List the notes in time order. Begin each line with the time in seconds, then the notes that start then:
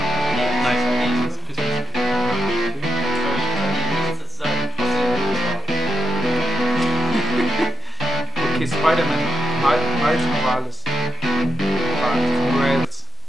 0.00 D3 F#3 A3 D4
0.16 A3 D4
0.20 F#3
0.34 B2 F#3 B3
0.38 D#4
0.51 F#3 B3 D#4
0.56 B2
0.69 B2 F#3 B3
0.74 D#4
0.87 B3 D#4
0.91 F#3
1.04 E2 B2 E3
1.23 muted overdriven electric guitar stroke
1.58 D3 A3 D4
1.77 muted overdriven electric guitar stroke
1.95 B2 F#3 B3
2.31 G2 D3 G3
2.48 A#2 F3 A#3
2.67 muted overdriven electric guitar stroke
2.84 E3 B3 E4
3.02 E2 B2 E3
3.37 A2 E3 A3
3.55 G2 D3 G3
3.72 D3 A3 D4
3.90 E2 B2 E3
4.09 muted overdriven electric guitar stroke
4.45 D3 A3 D4
4.62 muted overdriven electric guitar stroke
4.79 B2 F#3 B3
5.15 G2 D3 G3
5.33 A#2 F3 A#3
5.50 muted overdriven electric guitar stroke
5.68 E3 B3 E4
5.86 G2 D3 G3
6.22 E2 B2 E3
6.39 A2 E3 A3
6.58 E2 B2 E3
6.76 E2 B2 E3
7.11 A#2 F3 A#3
7.28 E2 B2 E3
7.46 D3 A3 D4
7.66 muted overdriven electric guitar stroke
8.01 D3 A3 D4
8.19 muted overdriven electric guitar stroke
8.36 E2 B2 E3
8.56 E2 B2
8.72 G2 D3 G3
8.88 E2 B2 E3
9.07 D3 A3 D4
9.24 E2 B2 E3
9.60 E2 B2 E3
9.96 A#2 F3 A#3
10.14 E2 B2 E3
10.32 D3 A3 D4
10.51 muted overdriven electric guitar stroke
10.87 D3 A3 D4
11.06 muted overdriven electric guitar stroke
11.23 E2 B2 E3
11.41 E2 B2
11.59 G2 D3 G3
11.77 E2 B2 E3
11.94 D3 A3 D4
12.13 E2 B2 E3
12.48 E2 B2 E3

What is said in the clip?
Nee, das Nein, ist PS5 das ist PS5. exklusiv. Aha, okay. Aber ich kann dir nichts dazu sagen, außer dem guten Song. Okay, Spider-Man. Miles Morales. Morales. Morales.